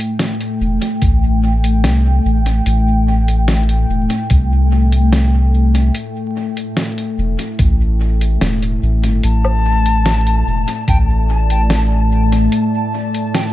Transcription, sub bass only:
0.61 E1
1.02 A1
1.84 C2
2.25 A1
2.66 A1
3.89 E1
4.31 C2
7.18 E1
7.59 A1
8.41 E1
8.83 A1
9.04 G1
9.24 A1
10.47 E1
10.88 A1

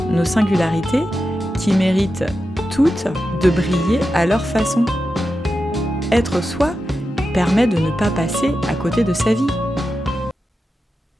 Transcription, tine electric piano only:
Already playing: A3 C#4 D#4 G#4
1.11 A3 C#4 D#4
1.16 G#5
3.41 G#3 C#4 D#4
3.46 F4
5.72 G#3 C4 D#4
5.77 F4
8.03 G#3 A#3 C#4
8.08 F4

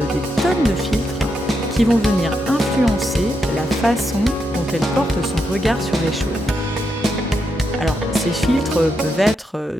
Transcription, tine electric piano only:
Already playing: C#3 C#4 F#4 G#4 A#4 B4
0.37 C#4 F#4 G#4 A#4
1.20 C#4 F#4 G#4 A#4
1.28 B4
2.04 C#3 C#4 F#4 G#4 C#5
2.59 C#4 F#4 G#4 B4
3.43 C#4 F#4 G#4 A#4
4.26 C#3 C#4 F#4 G#4 C#5
4.82 C#4 F#4 G#4 A#4
5.65 C#4 F#4 G#4 B4
6.48 G#2 B3 D#4 G#4 B4
7.88 B4 D#5
8.02 A#4 C#5
8.30 G#4 B4
8.43 D#3 D#4 F4 F#4 A#4

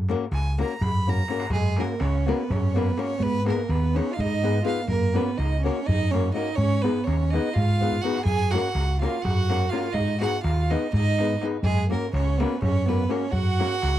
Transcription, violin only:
1.53 G#3
1.77 A#3
2.00 C#4
2.26 B3
2.49 C#4
2.74 B3
2.97 C#4
3.18 B3
3.45 A#3
3.68 B3
3.94 C#4
4.11 F4
4.16 D#4
4.63 F4
4.85 A#3
5.13 B3
5.37 D#4
5.62 C#4
5.86 D#4
6.11 C#4
6.34 D#4
6.57 C#4
6.83 B3
7.07 C#4
7.32 D#4
7.54 F4
8.03 F#4
8.24 G#4
8.51 F#4
9.00 F4
9.24 F#4
9.71 F4
9.94 D#4
10.21 F#4
10.43 F4
10.71 D#4
10.93 D#4
11.64 G#3
11.89 A#3
12.11 C#4
12.38 B3
12.61 C#4
12.85 B3
13.09 C#4
13.31 F#4

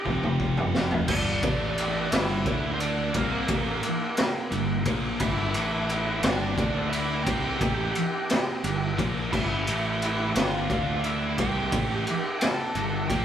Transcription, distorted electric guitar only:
0.05 F2 C3 F3
1.09 G2 D3 G3
1.42 A2 E3 A3
2.13 G2 D3 G3
2.46 D3 A3 D4
3.15 C3 G3 C4
3.49 A2 E3 A3
4.51 G2 D3
4.86 A#2 F3 A#3
5.20 G2 D3 G3
5.55 A2 E3 A3
6.23 G2 D3 G3
6.57 D3 A3 D4
7.25 C3 G3 C4
7.59 A2 E3 A3
8.64 G2 D3
8.97 A#2 F3 A#3
9.32 G2 D3 G3
9.67 A2 E3 A3
10.36 G2 D3 G3
10.71 D3 A3 D4
11.39 C3 G3 C4
11.73 A2 E3 A3
12.76 G2 D3
13.10 A#2 F3 A#3

